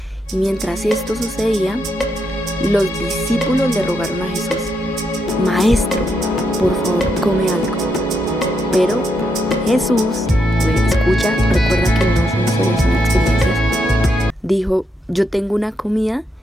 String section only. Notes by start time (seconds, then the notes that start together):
0.28 E3 A3 C#4 G#4 C#5
5.28 D#3 B4
10.28 C#3 E3 A3 E4 G#5
12.79 B3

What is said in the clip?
Y mientras esto sucedía, los discípulos le rogaron a Jesús, Maestro, por favor, come algo. Pero Jesús escucha, recuerda que no son historias, son experiencias, dijo, yo tengo una comida